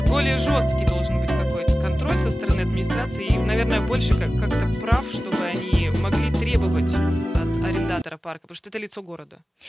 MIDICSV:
0, 0, Header, 1, 8, 480
1, 0, Start_track
1, 0, Key_signature, 1, "minor"
1, 0, Tempo, 809717
1, 40, Time_signature, 4, 2, 24, 8
1, 4754, End_track
2, 0, Start_track
2, 0, Title_t, "String machine"
2, 0, Program_c, 0, 50
2, 38, Note_on_c, 0, 84, 99
2, 39, Note_on_c, 0, 72, 88
2, 1934, Note_off_c, 0, 84, 0
2, 1935, Note_off_c, 0, 72, 0
2, 1956, Note_on_c, 0, 83, 95
2, 1957, Note_on_c, 0, 71, 91
2, 3854, Note_off_c, 0, 83, 0
2, 3855, Note_off_c, 0, 71, 0
2, 3879, Note_on_c, 0, 59, 90
2, 3880, Note_on_c, 0, 67, 91
2, 3881, Note_on_c, 0, 76, 95
2, 4754, Note_off_c, 0, 59, 0
2, 4754, Note_off_c, 0, 67, 0
2, 4754, Note_off_c, 0, 76, 0
2, 4754, End_track
3, 0, Start_track
3, 0, Title_t, "Clean electric guitar"
3, 0, Program_c, 1, 27
3, 278, Note_on_c, 1, 62, 94
3, 287, Note_on_c, 1, 66, 96
3, 292, Note_on_c, 1, 72, 96
3, 357, Note_off_c, 1, 62, 0
3, 362, Note_off_c, 1, 66, 0
3, 364, Note_off_c, 1, 72, 0
3, 760, Note_on_c, 1, 62, 78
3, 765, Note_on_c, 1, 66, 84
3, 770, Note_on_c, 1, 72, 98
3, 838, Note_off_c, 1, 62, 0
3, 840, Note_off_c, 1, 66, 0
3, 843, Note_off_c, 1, 72, 0
3, 1238, Note_on_c, 1, 62, 93
3, 1244, Note_on_c, 1, 66, 91
3, 1249, Note_on_c, 1, 72, 94
3, 1317, Note_off_c, 1, 62, 0
3, 1320, Note_off_c, 1, 66, 0
3, 1322, Note_off_c, 1, 72, 0
3, 1719, Note_on_c, 1, 62, 79
3, 1725, Note_on_c, 1, 66, 84
3, 1730, Note_on_c, 1, 72, 96
3, 1797, Note_off_c, 1, 62, 0
3, 1800, Note_off_c, 1, 66, 0
3, 1803, Note_off_c, 1, 72, 0
3, 2195, Note_on_c, 1, 62, 87
3, 2202, Note_on_c, 1, 69, 91
3, 2206, Note_on_c, 1, 71, 95
3, 2275, Note_off_c, 1, 62, 0
3, 2279, Note_off_c, 1, 69, 0
3, 2281, Note_off_c, 1, 71, 0
3, 2673, Note_on_c, 1, 62, 88
3, 2681, Note_on_c, 1, 69, 80
3, 2685, Note_on_c, 1, 71, 86
3, 2754, Note_off_c, 1, 62, 0
3, 2758, Note_off_c, 1, 69, 0
3, 2760, Note_off_c, 1, 71, 0
3, 3154, Note_on_c, 1, 62, 90
3, 3162, Note_on_c, 1, 69, 100
3, 3167, Note_on_c, 1, 71, 92
3, 3235, Note_off_c, 1, 62, 0
3, 3238, Note_off_c, 1, 69, 0
3, 3241, Note_off_c, 1, 71, 0
3, 3630, Note_on_c, 1, 62, 84
3, 3637, Note_on_c, 1, 69, 93
3, 3641, Note_on_c, 1, 71, 86
3, 3713, Note_off_c, 1, 62, 0
3, 3716, Note_off_c, 1, 69, 0
3, 3718, Note_off_c, 1, 71, 0
3, 4111, Note_on_c, 1, 62, 76
3, 4119, Note_on_c, 1, 67, 78
3, 4125, Note_on_c, 1, 71, 84
3, 4193, Note_off_c, 1, 62, 0
3, 4197, Note_off_c, 1, 67, 0
3, 4200, Note_off_c, 1, 71, 0
3, 4593, Note_on_c, 1, 62, 73
3, 4601, Note_on_c, 1, 67, 78
3, 4606, Note_on_c, 1, 71, 85
3, 4674, Note_off_c, 1, 62, 0
3, 4678, Note_off_c, 1, 67, 0
3, 4681, Note_off_c, 1, 71, 0
3, 4754, End_track
4, 0, Start_track
4, 0, Title_t, "Soft synth lead"
4, 0, Program_c, 2, 80
4, 49, Note_on_c, 2, 76, 127
4, 524, Note_off_c, 2, 76, 0
4, 531, Note_on_c, 2, 76, 112
4, 770, Note_on_c, 2, 72, 93
4, 779, Note_off_c, 2, 76, 0
4, 1245, Note_off_c, 2, 72, 0
4, 3896, Note_on_c, 2, 59, 108
4, 4137, Note_on_c, 2, 62, 98
4, 4145, Note_off_c, 2, 59, 0
4, 4360, Note_off_c, 2, 62, 0
4, 4364, Note_on_c, 2, 64, 108
4, 4729, Note_on_c, 2, 59, 94
4, 4738, Note_off_c, 2, 64, 0
4, 4754, Note_off_c, 2, 59, 0
4, 4754, End_track
5, 0, Start_track
5, 0, Title_t, "Tine electric piano"
5, 0, Program_c, 3, 4
5, 0, Control_c, 3, 64, 127
5, 19, Note_on_c, 3, 57, 68
5, 32, Note_on_c, 3, 60, 66
5, 43, Note_on_c, 3, 64, 64
5, 49, Control_c, 3, 64, 0
5, 53, Note_on_c, 3, 66, 78
5, 169, Control_c, 3, 64, 127
5, 1205, Note_off_c, 3, 57, 0
5, 1212, Note_off_c, 3, 60, 0
5, 1217, Note_off_c, 3, 64, 0
5, 1222, Note_off_c, 3, 66, 0
5, 1227, Note_on_c, 3, 57, 56
5, 1235, Note_on_c, 3, 60, 52
5, 1240, Note_on_c, 3, 64, 49
5, 1245, Note_on_c, 3, 66, 60
5, 1932, Note_off_c, 3, 57, 0
5, 1939, Note_on_c, 3, 57, 87
5, 1951, Note_on_c, 3, 59, 76
5, 1957, Note_off_c, 3, 60, 0
5, 1960, Note_off_c, 3, 64, 0
5, 1962, Note_off_c, 3, 66, 0
5, 1964, Note_on_c, 3, 62, 79
5, 1966, Control_c, 3, 64, 0
5, 1975, Note_on_c, 3, 66, 91
5, 2077, Control_c, 3, 64, 127
5, 3845, Note_off_c, 3, 57, 0
5, 3852, Note_off_c, 3, 59, 0
5, 3857, Note_on_c, 3, 55, 67
5, 3858, Note_off_c, 3, 62, 0
5, 3864, Note_off_c, 3, 66, 0
5, 3868, Note_on_c, 3, 59, 59
5, 3879, Note_on_c, 3, 62, 58
5, 3886, Control_c, 3, 64, 0
5, 3893, Note_on_c, 3, 66, 70
5, 3997, Control_c, 3, 64, 127
5, 4754, Note_off_c, 3, 55, 0
5, 4754, Note_off_c, 3, 59, 0
5, 4754, Note_off_c, 3, 62, 0
5, 4754, Note_off_c, 3, 66, 0
5, 4754, End_track
6, 0, Start_track
6, 0, Title_t, "Tonewheel organ"
6, 0, Program_c, 4, 16
6, 163, Note_on_c, 4, 38, 65
6, 164, Note_on_c, 4, 45, 67
6, 208, Note_off_c, 4, 38, 0
6, 208, Note_off_c, 4, 45, 0
6, 279, Note_on_c, 4, 54, 74
6, 281, Note_on_c, 4, 60, 65
6, 283, Note_on_c, 4, 62, 78
6, 327, Note_off_c, 4, 54, 0
6, 328, Note_off_c, 4, 60, 0
6, 328, Note_off_c, 4, 62, 0
6, 406, Note_on_c, 4, 38, 60
6, 407, Note_on_c, 4, 45, 55
6, 449, Note_off_c, 4, 38, 0
6, 450, Note_off_c, 4, 45, 0
6, 646, Note_on_c, 4, 45, 59
6, 648, Note_on_c, 4, 38, 61
6, 689, Note_off_c, 4, 45, 0
6, 690, Note_off_c, 4, 38, 0
6, 761, Note_on_c, 4, 54, 83
6, 764, Note_on_c, 4, 60, 75
6, 767, Note_on_c, 4, 62, 89
6, 807, Note_off_c, 4, 54, 0
6, 809, Note_off_c, 4, 60, 0
6, 810, Note_off_c, 4, 62, 0
6, 885, Note_on_c, 4, 38, 62
6, 887, Note_on_c, 4, 45, 62
6, 928, Note_off_c, 4, 38, 0
6, 930, Note_off_c, 4, 45, 0
6, 1120, Note_on_c, 4, 45, 61
6, 1122, Note_on_c, 4, 38, 64
6, 1166, Note_off_c, 4, 45, 0
6, 1167, Note_off_c, 4, 38, 0
6, 1236, Note_on_c, 4, 54, 77
6, 1238, Note_on_c, 4, 60, 70
6, 1240, Note_on_c, 4, 62, 86
6, 1284, Note_off_c, 4, 54, 0
6, 1286, Note_off_c, 4, 60, 0
6, 1286, Note_off_c, 4, 62, 0
6, 1361, Note_on_c, 4, 38, 56
6, 1361, Note_on_c, 4, 45, 55
6, 1407, Note_off_c, 4, 38, 0
6, 1407, Note_off_c, 4, 45, 0
6, 1599, Note_on_c, 4, 45, 65
6, 1601, Note_on_c, 4, 38, 60
6, 1645, Note_off_c, 4, 45, 0
6, 1647, Note_off_c, 4, 38, 0
6, 1720, Note_on_c, 4, 54, 81
6, 1722, Note_on_c, 4, 60, 74
6, 1723, Note_on_c, 4, 62, 87
6, 1767, Note_off_c, 4, 54, 0
6, 1767, Note_off_c, 4, 60, 0
6, 1768, Note_off_c, 4, 62, 0
6, 1841, Note_on_c, 4, 45, 59
6, 1842, Note_on_c, 4, 38, 59
6, 1887, Note_off_c, 4, 38, 0
6, 1887, Note_off_c, 4, 45, 0
6, 2078, Note_on_c, 4, 54, 66
6, 2079, Note_on_c, 4, 47, 65
6, 2125, Note_off_c, 4, 47, 0
6, 2125, Note_off_c, 4, 54, 0
6, 2196, Note_on_c, 4, 57, 71
6, 2197, Note_on_c, 4, 59, 67
6, 2199, Note_on_c, 4, 62, 78
6, 2244, Note_off_c, 4, 57, 0
6, 2245, Note_off_c, 4, 59, 0
6, 2246, Note_off_c, 4, 62, 0
6, 2323, Note_on_c, 4, 47, 58
6, 2323, Note_on_c, 4, 54, 58
6, 2367, Note_off_c, 4, 47, 0
6, 2367, Note_off_c, 4, 54, 0
6, 2565, Note_on_c, 4, 54, 57
6, 2566, Note_on_c, 4, 47, 60
6, 2608, Note_off_c, 4, 54, 0
6, 2609, Note_off_c, 4, 47, 0
6, 2677, Note_on_c, 4, 57, 81
6, 2678, Note_on_c, 4, 59, 75
6, 2679, Note_on_c, 4, 62, 91
6, 2725, Note_off_c, 4, 57, 0
6, 2725, Note_off_c, 4, 59, 0
6, 2726, Note_off_c, 4, 62, 0
6, 2800, Note_on_c, 4, 54, 65
6, 2801, Note_on_c, 4, 47, 61
6, 2846, Note_off_c, 4, 47, 0
6, 2846, Note_off_c, 4, 54, 0
6, 3040, Note_on_c, 4, 47, 56
6, 3040, Note_on_c, 4, 54, 61
6, 3086, Note_off_c, 4, 47, 0
6, 3086, Note_off_c, 4, 54, 0
6, 3154, Note_on_c, 4, 57, 74
6, 3156, Note_on_c, 4, 59, 70
6, 3156, Note_on_c, 4, 62, 81
6, 3204, Note_off_c, 4, 57, 0
6, 3204, Note_off_c, 4, 59, 0
6, 3205, Note_off_c, 4, 62, 0
6, 3278, Note_on_c, 4, 47, 59
6, 3278, Note_on_c, 4, 54, 60
6, 3325, Note_off_c, 4, 47, 0
6, 3325, Note_off_c, 4, 54, 0
6, 3519, Note_on_c, 4, 47, 62
6, 3520, Note_on_c, 4, 54, 58
6, 3566, Note_off_c, 4, 47, 0
6, 3566, Note_off_c, 4, 54, 0
6, 3633, Note_on_c, 4, 57, 80
6, 3634, Note_on_c, 4, 59, 67
6, 3636, Note_on_c, 4, 62, 80
6, 3683, Note_off_c, 4, 57, 0
6, 3684, Note_off_c, 4, 59, 0
6, 3685, Note_off_c, 4, 62, 0
6, 3999, Note_on_c, 4, 40, 60
6, 4000, Note_on_c, 4, 47, 54
6, 4045, Note_off_c, 4, 40, 0
6, 4046, Note_off_c, 4, 47, 0
6, 4112, Note_on_c, 4, 55, 63
6, 4113, Note_on_c, 4, 62, 61
6, 4116, Note_on_c, 4, 64, 72
6, 4163, Note_off_c, 4, 55, 0
6, 4163, Note_off_c, 4, 62, 0
6, 4164, Note_off_c, 4, 64, 0
6, 4238, Note_on_c, 4, 40, 53
6, 4238, Note_on_c, 4, 47, 51
6, 4285, Note_off_c, 4, 40, 0
6, 4285, Note_off_c, 4, 47, 0
6, 4477, Note_on_c, 4, 47, 53
6, 4478, Note_on_c, 4, 40, 53
6, 4525, Note_off_c, 4, 40, 0
6, 4525, Note_off_c, 4, 47, 0
6, 4597, Note_on_c, 4, 55, 72
6, 4599, Note_on_c, 4, 62, 67
6, 4599, Note_on_c, 4, 64, 78
6, 4646, Note_off_c, 4, 55, 0
6, 4647, Note_off_c, 4, 62, 0
6, 4647, Note_off_c, 4, 64, 0
6, 4721, Note_on_c, 4, 40, 57
6, 4723, Note_on_c, 4, 47, 55
6, 4754, Note_off_c, 4, 40, 0
6, 4754, Note_off_c, 4, 47, 0
6, 4754, End_track
7, 0, Start_track
7, 0, Title_t, "Fingered electric bass"
7, 0, Program_c, 5, 33
7, 43, Note_on_c, 5, 38, 105
7, 258, Note_off_c, 5, 38, 0
7, 289, Note_on_c, 5, 36, 97
7, 502, Note_off_c, 5, 36, 0
7, 524, Note_on_c, 5, 36, 96
7, 633, Note_off_c, 5, 36, 0
7, 647, Note_on_c, 5, 35, 86
7, 751, Note_off_c, 5, 35, 0
7, 769, Note_on_c, 5, 36, 90
7, 875, Note_off_c, 5, 36, 0
7, 1001, Note_on_c, 5, 38, 109
7, 1217, Note_off_c, 5, 38, 0
7, 1248, Note_on_c, 5, 36, 94
7, 1355, Note_off_c, 5, 36, 0
7, 1482, Note_on_c, 5, 33, 89
7, 1819, Note_off_c, 5, 33, 0
7, 1961, Note_on_c, 5, 35, 105
7, 2299, Note_off_c, 5, 35, 0
7, 2330, Note_on_c, 5, 33, 92
7, 2432, Note_off_c, 5, 33, 0
7, 2443, Note_on_c, 5, 33, 102
7, 2552, Note_off_c, 5, 33, 0
7, 2569, Note_on_c, 5, 35, 93
7, 2672, Note_off_c, 5, 35, 0
7, 2687, Note_on_c, 5, 33, 92
7, 2794, Note_off_c, 5, 33, 0
7, 3400, Note_on_c, 5, 30, 89
7, 3617, Note_off_c, 5, 30, 0
7, 3645, Note_on_c, 5, 38, 92
7, 3859, Note_off_c, 5, 38, 0
7, 3880, Note_on_c, 5, 40, 102
7, 4097, Note_off_c, 5, 40, 0
7, 4123, Note_on_c, 5, 40, 93
7, 4232, Note_off_c, 5, 40, 0
7, 4361, Note_on_c, 5, 33, 91
7, 4699, Note_off_c, 5, 33, 0
7, 4754, End_track
8, 0, Start_track
8, 0, Title_t, "Drums"
8, 38, Note_on_c, 9, 36, 101
8, 38, Note_on_c, 9, 42, 90
8, 97, Note_off_c, 9, 36, 0
8, 97, Note_off_c, 9, 42, 0
8, 276, Note_on_c, 9, 42, 67
8, 335, Note_off_c, 9, 42, 0
8, 404, Note_on_c, 9, 42, 57
8, 464, Note_off_c, 9, 42, 0
8, 518, Note_on_c, 9, 36, 121
8, 518, Note_on_c, 9, 37, 123
8, 520, Note_on_c, 9, 42, 77
8, 577, Note_off_c, 9, 37, 0
8, 578, Note_off_c, 9, 36, 0
8, 580, Note_off_c, 9, 42, 0
8, 757, Note_on_c, 9, 37, 62
8, 759, Note_on_c, 9, 42, 72
8, 817, Note_off_c, 9, 37, 0
8, 818, Note_off_c, 9, 42, 0
8, 884, Note_on_c, 9, 42, 61
8, 943, Note_off_c, 9, 42, 0
8, 997, Note_on_c, 9, 36, 118
8, 999, Note_on_c, 9, 42, 103
8, 1056, Note_off_c, 9, 36, 0
8, 1058, Note_off_c, 9, 42, 0
8, 1234, Note_on_c, 9, 42, 79
8, 1293, Note_off_c, 9, 42, 0
8, 1361, Note_on_c, 9, 42, 54
8, 1421, Note_off_c, 9, 42, 0
8, 1478, Note_on_c, 9, 36, 104
8, 1482, Note_on_c, 9, 42, 100
8, 1484, Note_on_c, 9, 37, 107
8, 1537, Note_off_c, 9, 36, 0
8, 1541, Note_off_c, 9, 42, 0
8, 1543, Note_off_c, 9, 37, 0
8, 1716, Note_on_c, 9, 42, 89
8, 1776, Note_off_c, 9, 42, 0
8, 1838, Note_on_c, 9, 42, 50
8, 1897, Note_off_c, 9, 42, 0
8, 1952, Note_on_c, 9, 42, 82
8, 1955, Note_on_c, 9, 36, 104
8, 2011, Note_off_c, 9, 42, 0
8, 2015, Note_off_c, 9, 36, 0
8, 2196, Note_on_c, 9, 42, 66
8, 2255, Note_off_c, 9, 42, 0
8, 2323, Note_on_c, 9, 42, 54
8, 2382, Note_off_c, 9, 42, 0
8, 2438, Note_on_c, 9, 36, 118
8, 2440, Note_on_c, 9, 37, 114
8, 2443, Note_on_c, 9, 42, 78
8, 2497, Note_off_c, 9, 36, 0
8, 2500, Note_off_c, 9, 37, 0
8, 2502, Note_off_c, 9, 42, 0
8, 2680, Note_on_c, 9, 42, 73
8, 2739, Note_off_c, 9, 42, 0
8, 2801, Note_on_c, 9, 42, 56
8, 2860, Note_off_c, 9, 42, 0
8, 2917, Note_on_c, 9, 36, 114
8, 2923, Note_on_c, 9, 38, 61
8, 2976, Note_off_c, 9, 36, 0
8, 2982, Note_off_c, 9, 38, 0
8, 3043, Note_on_c, 9, 38, 57
8, 3103, Note_off_c, 9, 38, 0
8, 3161, Note_on_c, 9, 38, 72
8, 3220, Note_off_c, 9, 38, 0
8, 3282, Note_on_c, 9, 38, 74
8, 3341, Note_off_c, 9, 38, 0
8, 3396, Note_on_c, 9, 36, 103
8, 3399, Note_on_c, 9, 38, 82
8, 3455, Note_off_c, 9, 36, 0
8, 3458, Note_off_c, 9, 38, 0
8, 3521, Note_on_c, 9, 38, 84
8, 3580, Note_off_c, 9, 38, 0
8, 3634, Note_on_c, 9, 38, 102
8, 3693, Note_off_c, 9, 38, 0
8, 3759, Note_on_c, 9, 38, 95
8, 3818, Note_off_c, 9, 38, 0
8, 3873, Note_on_c, 9, 42, 77
8, 3876, Note_on_c, 9, 36, 96
8, 3933, Note_off_c, 9, 42, 0
8, 3935, Note_off_c, 9, 36, 0
8, 4118, Note_on_c, 9, 42, 60
8, 4178, Note_off_c, 9, 42, 0
8, 4239, Note_on_c, 9, 42, 50
8, 4299, Note_off_c, 9, 42, 0
8, 4357, Note_on_c, 9, 36, 110
8, 4357, Note_on_c, 9, 37, 108
8, 4360, Note_on_c, 9, 42, 73
8, 4416, Note_off_c, 9, 37, 0
8, 4417, Note_off_c, 9, 36, 0
8, 4419, Note_off_c, 9, 42, 0
8, 4601, Note_on_c, 9, 42, 66
8, 4660, Note_off_c, 9, 42, 0
8, 4722, Note_on_c, 9, 42, 54
8, 4754, Note_off_c, 9, 42, 0
8, 4754, End_track
0, 0, End_of_file